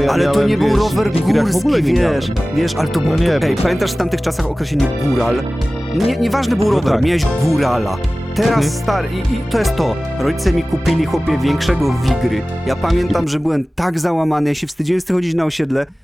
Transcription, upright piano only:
Already playing: C4 F4 A4 D5
1.13 C4 F4 A4 C5
2.36 G2 B3 F4 G4 D5
3.58 B3 F4 G4 D#5
3.68 E5
4.79 C3 A#3 E4 G4
4.83 C5
6.00 A#3 E4 G4
6.04 D5
7.22 F4 G#4
7.26 C5
7.30 A4
8.43 A#2 C#4 F4 A4 A#4
8.47 D4 F5
9.63 C3 G4 C5 E5
10.88 E5 A#5
11.07 G5 C6
11.28 A5 D6
11.48 A#5 E6
11.69 A5 D6
11.89 G5 C6
12.07 G4 C5 F5
12.13 A4

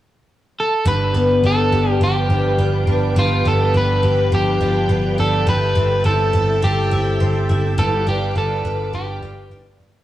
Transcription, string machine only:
0.86 B4 F5 G5 D6
5.48 A4 E5 A5
7.77 B4 F5 D6

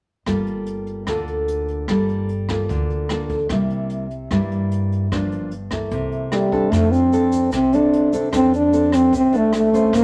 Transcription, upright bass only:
0.26 G1
1.07 D2
1.88 G1
2.69 D2
3.50 C2
4.31 G2
5.12 G1
5.92 C2
6.72 F2
7.53 C2
8.33 F2
9.13 C2
9.93 A#1

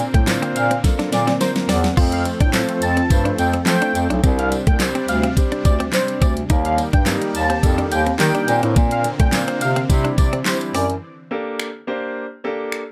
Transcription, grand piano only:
Already playing: A#3 C4 D4 F4 A#4
0.27 A#3 C4 D4 F4 C5
0.84 A#3 C4 D4 F4 A4
1.40 A#3 C4 D4 F4 A#4
1.97 A3 C4 F4 A4 C5
2.54 A3 C4 F4 A4 C5
3.10 A3 C4 F4 A4 C5
3.67 A3 C4 F4 A4 C5
4.24 G3 C4 D4 G4 C5
4.80 G3 C4 D4 G4 C5
5.37 G3 C4 D4 G4 C5
5.93 G3 C4 D4 G4 C5
6.50 G3 A#3 D#4 G4 A#4
7.06 G3 A#3 D#4 G4 A#4
7.63 G3 A#3 D#4 G4 A4
8.20 G3 A#3 D#4 G4 A#4
8.48 A#3 C4 D4 F4 A#4
9.33 A#3 C4 D4 F4 C5
9.89 G3 C4 D4 E4 G4
10.46 G3 C4 D4 E4 G4
11.31 A#3 D4 G4 A4
11.87 A#3 D4 G4 C5
12.44 A#3 D4 G4 A4

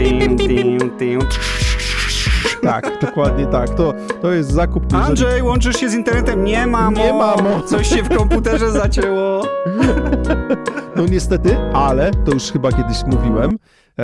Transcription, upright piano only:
Already playing: G#3 D#4 F#4
0.00 B3 G#4
3.23 G#3 F#4 D#5
3.28 A#4 C#5
6.10 F#3 C#4 E4
6.15 G#4 A4
6.23 A#4
9.80 D#3 B3 D#4
9.85 F#4 C#5
11.45 F#3 G#3 D#4
11.50 A#4 B4
13.10 G#3 D#4 F#4
13.15 B3 A#4

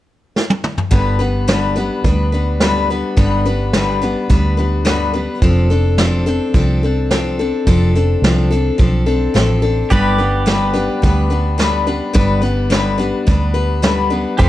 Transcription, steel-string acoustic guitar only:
0.91 G2 D3 G3 B3 D4 B4
1.19 G3 B3 D4 B4
1.48 G2 D3 G3 B3 D4 B4
1.76 G3 B3 D4 B4
2.05 G3 B3 D4 B4
2.32 G3 B3 D4 B4
2.61 G2 D3 G3 B3 D4 B4
2.90 G3 B3 D4 B4
3.17 G2 D3 G3 B3 D4 B4
3.46 G3 B3 D4 B4
3.74 G2 D3 G3 B3 D4 B4
4.02 G3 B3 D4 B4
4.30 G3 B3 D4 B4
4.57 G3 B3 D4 B4
4.85 G2 D3 G3 B3 D4 B4
5.14 G3 B3 D4 B4
5.42 F3 C4 D4 A4
5.70 C4 D4 A4
5.98 F3 C4 D4 A4
6.26 C4 D4 A4
6.54 F3 C4 D4 A4
6.83 C4 D4 A4
7.11 F3 C4 D4 A4
7.39 C4 D4 A4
7.67 F3 C4 D4 A4
7.95 C4 D4 A4
8.24 F3 C4 D4 A4
8.51 C4 D4 A4
8.78 F3 C4 D4 A4
9.06 C4 D4 A4
9.34 F3 C4 D4 A4
9.62 C4 D4 A4
9.90 G2 D3 G3 B3 D4 B4
10.18 G3 B3 D4 B4
10.46 G2 D3 G3 B3 D4 B4
10.74 G3 B3 D4 B4
11.02 G3 B3 D4 B4
11.30 G3 B3 D4 B4
11.58 G2 D3 G3 B3 D4 B4
11.87 G3 B3 D4 B4
12.13 G2 D3 G3 B3 D4 B4
12.42 G3 B3 D4 B4
12.70 G2 D3 G3 B3 D4 B4
12.98 G3 B3 D4 B4
13.27 G3 B3 D4 B4
13.54 G3 B3 D4 B4
13.82 G2 D3 G3 B3 D4 B4
14.10 G3 B3 D4 B4
14.38 F3 C4 F4 A4

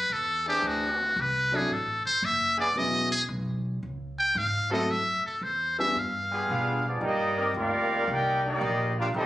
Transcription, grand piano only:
1.52 F#3 C4 D4 E4 A4
2.76 F#3 B3 C#4 E4 G#4
4.71 F#3 A3 C4 E4 A4
5.78 G3 B3 D4 F4 G#4

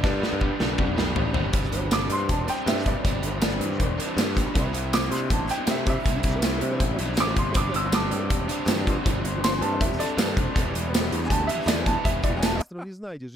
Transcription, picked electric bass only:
0.04 G2
0.33 G2
0.61 B1
0.79 B1
0.98 B1
1.15 A1
1.35 G1
1.53 G1
1.72 G1
2.10 G2
2.29 E1
2.66 G2
2.86 G2
3.05 G1
3.22 G1
3.60 G2
3.80 E1
4.17 G2
4.37 B1
4.55 C2
4.73 C2
5.11 C3
5.30 A1
5.68 C3
5.86 C3
6.05 C2
6.24 C2
6.62 C3
6.80 A1
7.00 B1
7.18 A1
7.37 G1
7.56 G1
7.74 G1
8.12 G2
8.30 E1
8.66 G2
8.87 G2
9.06 G1
9.24 G1
9.61 G2
9.80 E1
10.17 G2
10.37 F1
10.56 E1
10.74 E1
11.11 E2
11.31 D2
11.66 E2
11.87 E2
12.05 E1
12.24 E1

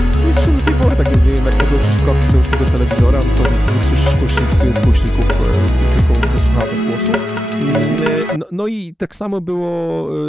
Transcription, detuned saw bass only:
0.00 E1
0.14 C#2
0.68 C#2
1.06 C#2
1.14 G#1
1.83 G#2
1.99 C#2
2.99 G#1
3.68 G#2
3.83 C#2
4.52 F#1
4.60 G#2
4.83 F#1
5.53 F#2
5.68 B1

